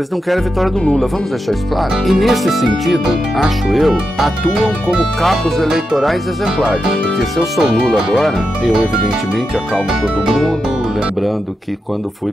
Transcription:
0.38 G1 G2
0.76 D3 G3 B3 G4
1.14 D3 G3 B3 G4
1.52 G1 G2 D4
1.90 D3 G3 B3 D4 G4 E5
2.10 C#5
2.28 D3 G3 B3 D4 G4 D5
2.48 E5
2.66 D2 D3 F#5
2.85 D5
3.04 A1 A2 G3 B3 D4 B4
3.24 G4
3.42 G1 G2 G3 B3 D4 F#4
3.61 G4
3.73 F4
3.79 F#1 F#2 F#4 A4
3.99 D5
4.18 C#2 F#2 A3 D4
4.37 F5
4.55 B1 G2 A3 D4 F#5
4.75 D5
4.93 A1 A2 A4 E5
5.13 D5
5.31 B2 A3 C#4 E4 C#5
5.51 B4
5.70 A2 A3 C#4 E4 C#5
5.90 A4
6.07 G1 G2 G4
6.45 D3 G3 B3 D4 G4 E5
6.65 C#5
6.83 D3 G3 B3 D4 G4 D5
7.03 E5
7.21 D2 D3 F#5
7.41 D5
7.59 A2 G3 B3 D4 B4
7.79 G4
7.97 G2 G3 B3 D4 F#4
8.17 G4
8.35 F#1 F#2 F#4 A4
8.55 D5
8.74 B2 A3 D4
8.93 F5
9.11 C#3 A3 D4 F#5
9.31 D5
9.49 D2 D3 F#4 A5
9.69 G5
9.88 B1 D3 A3 D4 F#4 F#5
10.07 E5
10.26 A1 D3 A3 D4 F#4 F#5
10.45 D4 F#4
10.64 G1 G2 D4
10.84 B3
11.02 D3 G3 B3 G4 E5

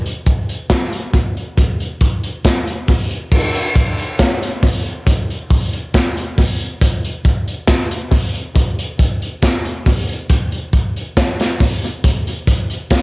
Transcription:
0.06 closed hi-hat
0.26 kick, closed hi-hat
0.49 closed hi-hat
0.70 kick, snare, closed hi-hat
0.93 closed hi-hat
1.14 kick, closed hi-hat
1.37 closed hi-hat
1.57 kick, closed hi-hat
1.80 closed hi-hat
2.01 kick, closed hi-hat
2.24 closed hi-hat
2.44 kick, snare, closed hi-hat
2.67 closed hi-hat
2.88 kick, open hi-hat
3.11 closed hi-hat
3.31 kick, crash
3.55 closed hi-hat
3.76 kick, closed hi-hat
3.98 closed hi-hat
4.19 kick, snare, closed hi-hat
4.43 closed hi-hat
4.63 kick, open hi-hat
4.87 closed hi-hat
5.07 kick, closed hi-hat
5.30 closed hi-hat
5.50 kick, open hi-hat
5.73 closed hi-hat
5.94 kick, snare, closed hi-hat
6.17 closed hi-hat
6.38 kick, open hi-hat
6.60 closed hi-hat
6.81 kick, closed hi-hat
7.04 closed hi-hat
7.25 kick, closed hi-hat
7.48 closed hi-hat
7.67 kick, snare, closed hi-hat
7.91 closed hi-hat
8.12 kick, open hi-hat
8.35 closed hi-hat
8.56 kick, closed hi-hat
8.79 closed hi-hat
8.99 kick, closed hi-hat
9.22 closed hi-hat
9.42 kick, snare, closed hi-hat
9.65 closed hi-hat
9.86 kick, open hi-hat
10.09 closed hi-hat
10.30 kick, closed hi-hat
10.52 closed hi-hat
10.73 kick, closed hi-hat
10.96 closed hi-hat
11.17 kick, snare, closed hi-hat
11.39 snare, closed hi-hat
11.60 kick, open hi-hat
11.84 closed hi-hat
12.04 kick, closed hi-hat
12.27 closed hi-hat
12.47 kick, closed hi-hat
12.70 closed hi-hat
12.90 kick, snare, closed hi-hat

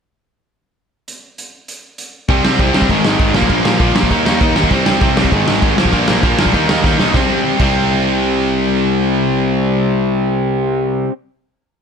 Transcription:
1.08 closed hi-hat
1.38 closed hi-hat
1.68 closed hi-hat
1.98 closed hi-hat
2.28 C2 C3 G3 C4, kick, crash
2.45 C2 C3 G3 C4, snare
2.59 C2 C3 G3 C4, kick, crash
2.74 C2 C3 G3 C4, snare
2.82 kick
2.89 G#1 G#2 D#3 G#3, kick, crash
3.05 G#1 G#2 D#3 G#3, snare
3.19 G#1 G#2 D#3 G#3, kick, crash
3.34 A#1 A#2 F3 A#3, snare
3.42 kick
3.50 A#1 A#2 F3 A#3, kick, crash
3.65 A#1 A#2 F3 A#3, snare
3.80 A#1 A#2 F3 A#3, kick, crash
3.95 A#1 A#2 F3 A#3, snare
4.03 kick
4.11 D#2 D#3 A#3 D#4, kick, crash
4.26 D#2 D#3 A#3 D#4, snare
4.40 D#2 D#3 A#3 D#4, kick, crash
4.56 D#2 D#3 A#3 D#4, snare
4.63 kick
4.71 C2 C3 G3 C4, kick, crash
4.86 C2 C3 G3 C4, snare
5.01 C2 C3 G3 C4, kick, crash
5.17 C2 C3 G3 C4, snare
5.25 kick
5.32 G#1 G#2 D#3 G#3, kick, crash
5.47 G#1 G#2 D#3 G#3, snare
5.62 G#1 G#2 D#3 G#3, kick, crash
5.78 A#1 A#2 F3 A#3, snare
5.85 kick
5.92 A#1 A#2 F3 A#3, kick, crash
6.07 A#1 A#2 F3 A#3, snare
6.23 A#1 A#2 F3 A#3, kick, crash
6.38 A#1 A#2 F3 A#3, snare
6.46 kick
6.53 D#2 D#3 A#3 D#4, kick, crash
6.69 D#2 D#3 A#3 D#4, snare
6.83 D#2 D#3 A#3 D#4, kick, snare
6.99 B1 D#3 A#3 D#4, snare
7.12 C2 C3 G3 C4, kick, snare
7.57 C2 C3 G3, kick, crash
7.62 C4

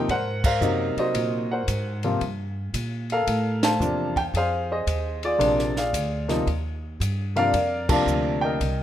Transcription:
0.09 G#2 A#4 C5 F#5, kick, ride
0.44 A#4 C5 F5, kick, crash
0.61 F#2 C3 F#3 A#3 D#4, hi-hat pedal
0.97 F#4 C5 D#5, muted upright bass stroke, ride
1.14 A#2, kick, ride
1.51 A#4 C5 F#5
1.68 G#2, kick, hi-hat pedal, ride
2.03 C3 F3 A#3 F4, ride
2.21 G2, kick, ride
2.74 A#2, kick, hi-hat pedal, ride
3.10 A4 A#4 F5, ride
3.27 A2, kick, ride
3.63 C5 F5 A5, snare, ride
3.80 E2 C3 F3 A#3 D4, hi-hat pedal
4.16 G5, kick, ride
4.34 F2 G#4 C5 F5, kick, ride
4.72 G#4 C5 D#5
4.87 D#2, kick, hi-hat pedal, ride
5.23 F4 G#4 D5, ride
5.38 A#1 C3 F3 A#3 D4, kick, ride
5.59 snare
5.77 G#4 D5 F5, snare
5.93 D2, kick, hi-hat pedal, ride
6.28 C3 F3 A#3 D#4, snare, ride
6.47 D#2, kick, ride
7.00 G2, kick, hi-hat pedal, ride
7.36 C3 F3 A#3 D4 A#4 D5 F5, ride
7.53 F2, kick, ride
7.89 C3 F3 A#3 D4 D5 F5 A5, kick, crash
8.06 D2, hi-hat pedal
8.41 A#4 D#5 G5
8.60 C2, kick, ride

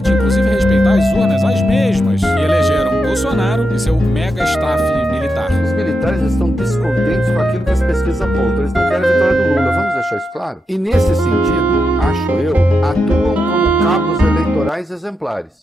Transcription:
0.04 C2 C3 G3 A#3 E4 C5
0.19 G3 A#3 E4 A#4
0.31 C5
0.59 C2 G2 G3 A#3 E4
0.98 E5
1.14 G2 C3 G3 A#3 E4 E5
1.41 G3 A#3 E4
1.52 G3 A#3 E4
1.68 G2 A#2
1.94 G2 G3 A#3 E4
2.22 F2 F3 C4 D#4 G#4 F5
2.37 D#5
2.48 D#5
2.60 C4 D#4 G#4
2.77 C2 C3
2.91 C4 D#4 G#4
3.03 C5
3.17 A#4
3.31 A#1 A#2 G#3 C#4 F4
3.69 G#3 C#4 F4
3.85 A#1 F2
4.00 G#3 C#4 F4
4.39 D#2 D#3 A#3 C#4 G4 F5
4.55 D#5
4.66 D#5
4.79 A#3 C#4 G4
4.94 D#2 A#2
5.09 A#3 C#4 G4
5.21 C#5
5.48 F2 D#3 A3 C4 C5
5.87 D#3 A3 C4
6.02 C2 C3
6.18 D#3 A3 C4
6.58 A#1 A#2 G#3 C#4 F4 A#4
6.71 G#4
6.83 C5
6.96 G#3 C#4 F4
7.12 A#1 F2
7.26 G#3 C#4 F4
7.38 D#5
7.66 C2 C3 A#3 E4 G4 C#5
7.80 C5
7.93 A#4
8.05 A#3 E4 G4
8.20 C2 G2 A#4
8.34 A#3 E4 G4
8.75 F2 F3 C4 D#4 G#4 F5
8.90 D#5
9.03 C5
9.13 C4 D#4 G#4
9.30 F2 C3
9.44 C4 D#4 G#4
9.57 F5
10.92 F2 F3 C4 D#4 G#4
11.07 F2
11.19 F4
11.31 C4 D#4 G#4
11.46 C2 C3
11.73 C4 D#4 G#4
12.01 F2 F3 C4 D#4 G#4
12.28 C4 D#4 G#4
12.55 F2 C3 C4
12.70 C4 D#4 G#4
12.95 F2 G#3 C4 D#4
13.10 D#2 D#3 C4
13.25 D#2
13.36 G#3 C4 D#4 F4
13.64 D#2 D#3
13.79 G#3 C4 D#4
14.19 D#2 D#3 G#3 C4 D#4
14.45 G#3 C4 D#4

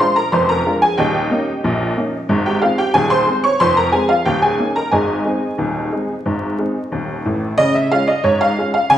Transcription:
0.00 G#3 D4 F4 C5 C6
0.16 A#4 A#5
0.32 F1 F2 C5 C6
0.49 A#4 A#5
0.66 G#3 D4 F4
0.82 G#4 G#5
0.97 D#1 D#2 G4 D#5 G5
1.31 A#3 C#4 D#4
1.64 A#1 A#2
1.97 A#3 C#4 D#4
2.29 G#1 G#2
2.46 G4 G5
2.62 G#3 C4 F4 F5
2.78 G4 G5
2.94 D#1 D#2 G#4 G#5
3.10 C5 C6
3.27 G#3 C4
3.44 C#5 C#6
3.60 F1 F2 C5 C6
3.77 A#4 A#5
3.92 G#3 C4 G#4 G#5
4.09 F4 F5
4.25 D#1 D#2 G4 G5
4.42 G#4 G#5
4.59 A#3 C#4 D#4
4.76 A#4 A#5
4.91 G#1 G#2 G#4 D#5 G#5
5.25 G#3 C4 D#4
5.58 D#1 D#2
5.92 G#3 C4 D#4
6.26 G#1 G#2
6.59 G#3 C4 D#4
6.92 D#1 D#2
7.25 A1 A2
7.58 C#3 D#5
7.75 E5
7.91 G#3 C#4 F4 F5
8.08 D#5
8.24 G#2 C#5
8.41 F5
8.58 G#3 C#4 F4
8.74 F5
8.90 C#3 G#5

